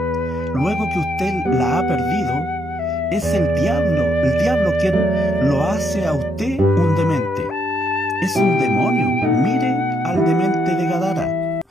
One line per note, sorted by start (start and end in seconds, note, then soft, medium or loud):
0.00 3.19 E2 soft
0.00 0.57 B4 medium
0.56 1.46 G5 medium
1.45 3.18 G3 soft
1.45 3.18 B3 soft
1.45 2.80 F#5 medium
2.79 3.22 E5 medium
3.22 6.54 E2 soft
3.22 6.27 D5 medium
4.93 6.54 F#3 soft
4.93 6.55 A3 soft
6.58 8.31 G2 soft
6.58 8.31 G3 soft
6.58 8.32 D4 soft
6.58 7.51 B4 medium
7.49 8.37 A5 medium
8.35 9.20 B2 soft
8.35 9.19 G3 soft
8.35 9.19 E4 soft
8.35 9.25 G5 medium
9.22 10.16 B2 soft
9.22 10.15 A3 soft
9.22 10.15 D#4 soft
9.22 10.18 F#5 medium
10.14 11.62 E3 soft
10.14 11.62 G3 soft
10.14 11.62 E4 soft
10.18 11.20 F#5 medium
11.19 11.62 E5 soft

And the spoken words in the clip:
Luego que usted la ha perdido, es el diablo, el diablo quien lo hace a usted un demente. Es un demonio. Mire al demente de Gadara